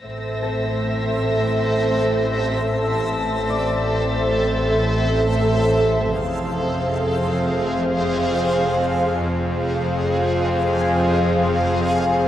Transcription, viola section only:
0.03 C4 A4
3.11 C4 A4
6.19 C4 G#4
9.27 C4 G#4

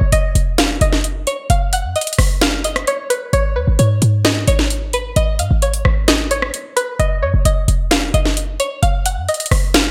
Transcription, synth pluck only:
0.12 D#5
0.58 F5
0.81 D#5
1.27 C#5
1.50 F5
1.73 F#5
1.96 D#5
2.41 F5
2.65 D#5
2.88 C#5
3.10 B4
3.33 C#5
3.56 B4
3.79 C#5
4.25 D#5
4.48 C#5
4.94 B4
5.16 D#5
5.39 F5
5.62 C#5
6.08 D#5
6.31 C#5
6.76 B4
6.99 D#5
7.22 C#5
7.45 D#5
7.91 F5
8.14 D#5
8.60 C#5
8.82 F5
9.06 F#5
9.29 D#5
9.74 F5

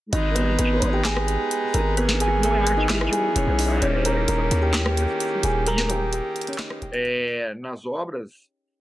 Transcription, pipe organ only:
0.13 G#3 D#4 B4 A#5
1.97 E3 B3 C#4 G#4
3.82 D#3 A#3 G4
5.67 D#4

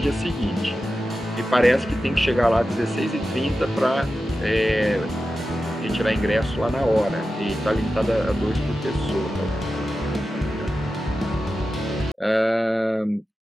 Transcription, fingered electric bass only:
0.03 A2
0.43 F#2
0.83 A2
1.23 A2
1.62 E2
2.02 F#2
2.43 F#2
2.82 A2
3.22 F#2
3.62 A2
4.03 C#3
4.29 E2
4.69 D2
5.09 E2
5.49 E2
5.90 B1
6.29 D2
6.69 D2
7.09 E3
7.49 D2
7.75 A1
8.01 B1
8.29 C#2
8.56 D2
8.95 D2
9.35 F#2
9.61 D2
10.01 C#2
10.41 D2
10.67 D2
11.08 D2
11.47 F#2
11.73 D2

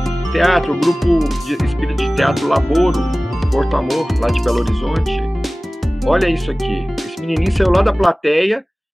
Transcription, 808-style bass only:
Already playing: F1
0.25 C2
0.44 F1
1.02 F1
1.60 A#1
2.56 A1
3.23 A#2
3.33 A1
3.42 A#1
4.10 A#1
4.29 A#1
4.67 F1
4.87 A1
4.96 F1
5.15 A1
5.83 F1
7.36 F1
7.46 F1
7.56 F1
7.65 F1
7.75 A#1

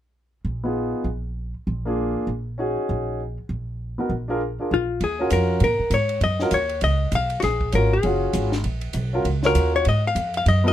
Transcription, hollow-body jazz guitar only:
4.74 F4
5.04 G#4
5.33 A#4
5.64 A#4
5.94 C#5
6.24 D#5
6.54 C#5
6.84 D#5
7.15 F5
7.40 F#4 G#4
7.75 A#4
7.93 G#4
9.46 A#4
9.76 C#5
9.89 D#5
10.07 F5
10.37 F5
10.48 D#5
10.68 D#5

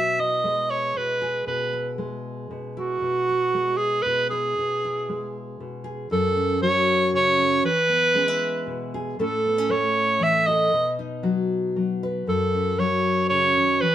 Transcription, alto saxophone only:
Already playing: E5
0.20 D#5
0.70 C#5
0.97 B4
1.47 B4
2.77 F#4
3.77 G#4
4.02 B4
4.30 G#4
6.12 A4
6.62 C#5
7.15 C#5
7.65 B4
9.19 A4
9.71 C#5
10.23 E5
10.47 D#5
12.29 A4
12.79 C#5
13.29 C#5
13.81 B4

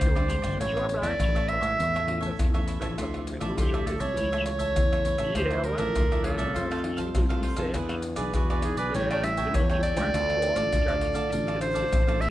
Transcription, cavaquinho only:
Already playing: G4 C5 D5
0.15 G4 C5 D5
0.28 D4 G4 C5 D5
0.42 G4 C5 D5
0.60 E4 A4 C#5 E5
0.89 muted cavaquinho stroke
1.02 A4 C#5 E5
1.19 E4 A4 C#5 E5
1.35 A4 C#5 E5
1.61 A4 C#5 E5
1.79 E4 A4 C#5 E5
1.95 A4 C#5 E5
2.07 muted cavaquinho stroke
2.21 A4 C#5 E5
2.54 A4 C#5 E5
2.67 E4 A4 C#5 E5
2.81 A4 C#5 E5
2.98 F4 A4 D5 E5
3.27 muted cavaquinho stroke
3.40 A4 D5 E5
3.57 F4 A4 D5 E5
3.74 A4 D5 E5
4.00 A4 D5 E5
4.16 E4 A4 C#5 E5
4.32 A4 C#5 E5
4.46 muted cavaquinho stroke
4.59 A4 C#5 E5
4.92 A4 C#5 E5
5.05 E4 A4 C#5 E5
5.18 A4 C#5 E5
5.35 F4 A4 D5 E5
5.65 muted cavaquinho stroke
5.77 A4 D5 E5
5.95 F4 A4 D5 E5
6.11 A4 D5 E5
6.38 A4 D5 E5
6.54 F4 A4 C5 F5
6.71 A4 C5 F5
6.84 muted cavaquinho stroke
6.97 A4 C5 F5
7.29 A4 C5 F5
7.42 F4 A4 C5 F5
7.56 A4 C5 F5
7.74 E4 G#4 B4 D5
8.03 muted cavaquinho stroke
8.16 G#4 B4 D5
8.35 E4 G#4 B4 D5
8.50 G#4 B4 D5
8.77 G#4 B4 D5
8.94 G4 A4 C#5 G5
9.11 A4 C#5 G5
9.23 muted cavaquinho stroke
9.37 A4 C#5 G5
9.70 A4 C#5 G5
9.83 G4 A4 C#5 G5
9.97 A4 C#5 G5
10.15 D4 A4 D5 F5
10.43 muted cavaquinho stroke
10.55 A4 D5 F5
10.73 D4 A4 D5 F5
10.88 A4 D5 F5
11.14 A4 D5 F5
11.32 D4 A4 D5 F5
11.47 A4 D5 F5
11.61 muted cavaquinho stroke
11.74 A4 D5 F5
12.07 A4 D5 F5
12.21 D4 A4 D5 F5

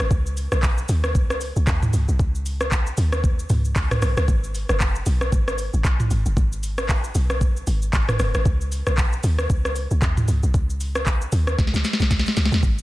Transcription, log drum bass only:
0.11 C#2
0.52 B1
0.89 D#2
1.15 C#2
1.56 C#2
1.67 D#2
1.93 C#2
2.08 B1
2.19 C#2
2.98 D#2
3.50 C#2
3.76 C#2
4.02 B1
4.17 C#2
4.28 G#1
4.69 F#1
5.06 B1
5.32 G#1
5.74 G#1
5.84 B1
6.11 G#1
6.26 F#1
6.37 G#1
7.15 B1
7.67 G#1
7.93 G#1
8.19 F#1
8.35 G#1
8.45 C#2
8.87 B1
9.24 D#2
9.50 C#2
9.91 C#2
10.02 D#2
10.28 C#2
10.43 B1
10.54 C#2
11.32 D#2
11.59 C#2
11.74 C#2
12.00 B1
12.11 C#2
12.37 C#2
12.52 D#2
12.63 G#1

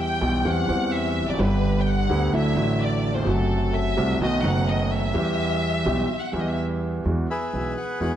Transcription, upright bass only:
Already playing: E2
0.21 B1
0.45 E2
0.69 E2
1.22 E1
1.27 F1
1.34 F#1
1.39 G1
2.09 D2
2.33 D2
2.56 A1
3.26 F#1
3.97 C2
4.20 B1
4.44 F#1
5.14 E2
5.85 B1
6.33 E2
7.05 E2
7.53 B1
8.00 E2

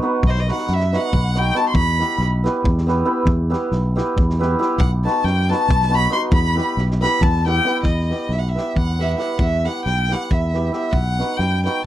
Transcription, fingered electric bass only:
0.23 B1
0.69 F#2
1.13 B1
1.74 E2
2.18 B1
2.64 E2
3.25 E2
3.72 B1
4.16 E2
4.78 B1
5.24 F#2
5.68 B1
6.32 E2
6.77 B1
7.21 E2
7.83 E2
8.29 B1
8.76 E2
9.39 E2
9.86 B1
10.32 E2
10.93 B1
11.39 F#2

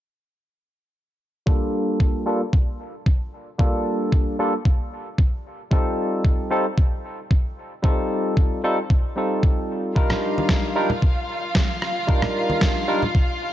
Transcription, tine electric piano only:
1.46 G3 A#3 D4 F4 A4
2.25 G3 A#3 D4 F4 A4
3.58 G3 A#3 D4 F4 A4
4.39 G3 A#3 D4 F4 A4
5.71 G3 C4 D#4 F4 A4
6.50 G3 C4 D#4 F4 A4
7.83 G3 C4 D#4 F4 A4
8.63 G3 C4 D#4 F4 A4
9.16 G3 C4 D#4 F4 A4
9.95 G3 D4 D#4 F4 A#4
10.75 G3 D4 D#4 F4 A#4
12.07 G3 D4 D#4 F4 A#4
12.88 G3 D4 D#4 F4 A#4

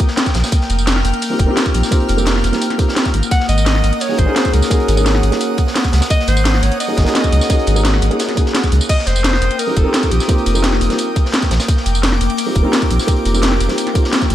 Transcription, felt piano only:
1.30 A#3 C4 D#4 F4 G4
1.46 A#3 C4 D#4 F4
1.50 G4
1.91 A#3 C4 D#4 F4 G4
2.17 A#3 C4 D#4 F4 G4
2.52 A#3 C4 D#4 F4 G4
2.78 A#3 C4 D#4 F4 G4
4.09 A#3 C#4 D#4 F#4 G#4
4.25 A#3 C#4 D#4 F#4
4.29 G#4
4.70 A#3 C#4 D#4 F#4 G#4
4.96 A#3 C#4 D#4 F#4 G#4
5.31 A#3 C#4 D#4 F#4 G#4
6.88 A#3 C#4 D#4 F#4 G#4
7.04 A#3 C#4 D#4 F#4
7.09 G#4
7.49 A#3 C#4 D#4 F#4 G#4
7.75 A#3 C#4 D#4 F#4 G#4
8.10 A#3 C#4 D#4 F#4 G#4
8.35 A#3 C#4 D#4 F#4
8.39 G#4
9.67 A#3 C4 D#4 F4 G4
9.83 A#3 C4 D#4 F4
9.88 G4
10.28 A#3 C4 D#4 F4 G4
10.54 A#3 C4 D#4 F4 G4
10.89 A#3 C4 D#4 F4 G4
12.46 A#3 C4 D#4 F4 G4
12.62 A#3 C4 D#4 F4
12.67 G4
13.07 A#3 C4 D#4 F4 G4
13.33 A#3 C4 D#4 F4 G4
13.68 A#3 C4 D#4 F4 G4
13.94 A#3 C4 D#4 F4 G4

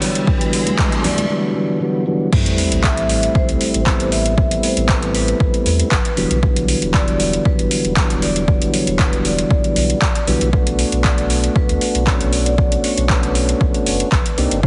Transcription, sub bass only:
2.72 A1
3.49 C2
3.74 A1
4.00 A1
4.77 A1
5.40 A1
5.66 E2
5.92 A1
6.17 E1
6.31 B1
6.82 E1
7.59 G1
7.85 E1
8.10 E1
8.87 E1
9.51 E1
9.76 B1
10.28 B1
10.41 B1
10.92 B1
11.69 D2
11.95 B1
12.21 B1
12.97 B1
13.61 B1
13.86 F#1
14.12 B1
14.38 C2
14.51 G1

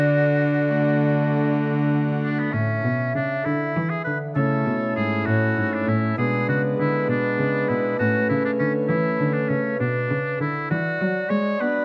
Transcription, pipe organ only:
Already playing: D3
0.69 A3 D4 F#4
2.54 A2
2.84 B2
3.15 C#3
3.44 D3
3.75 E3
4.06 D3
4.36 C#3 A3 C#4 E4
4.66 B2
4.96 G#2
5.26 A2
5.57 G#2
5.87 A2
6.17 B2 G#3 B3 D4
6.48 C#3
6.78 D3
7.09 B2
7.39 C#3
7.69 B2
7.99 A2 A3 C#4
8.29 C#3
8.60 D3
8.90 E3
9.19 D3
9.50 C#3
9.80 B2
10.10 C#3
10.40 D3
10.71 E3
11.00 F#3
11.30 G#3
11.60 B3 D4 F#4

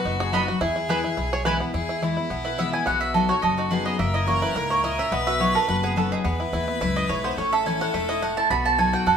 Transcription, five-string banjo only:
Already playing: B3 B4
0.05 D#4
0.20 G#4
0.33 F#4
0.48 F#4
0.61 E4
0.76 E4
0.90 B4
1.04 E4
1.17 E4
1.33 C#5
1.45 B4
1.60 B3
1.74 E4
1.89 E4
2.03 E4
2.17 E4
2.30 B3
2.45 E4
2.59 B3
2.73 E4
2.86 B3
3.14 A4
3.29 F#4
3.44 A4
3.58 D#4
3.72 F#4
3.86 B3
3.99 A#3
4.14 E4
4.28 A#3
4.42 E4
4.56 E4
4.70 A#3
4.84 E4
4.99 C#4
5.12 B3
5.27 F#4
5.40 B3
5.55 A4
5.68 F#4
5.84 B3
5.97 F#4
6.12 D#4
6.24 B3
6.40 E4
6.53 E4
6.68 E4
6.81 E4
6.97 E4
7.10 E4
7.24 B3
7.38 C#4
7.53 A4
7.67 E4
7.81 C#4
7.94 A3
8.09 E4
8.22 A3
8.37 E4
8.51 B3
8.79 A4
8.93 F#4
9.07 A4

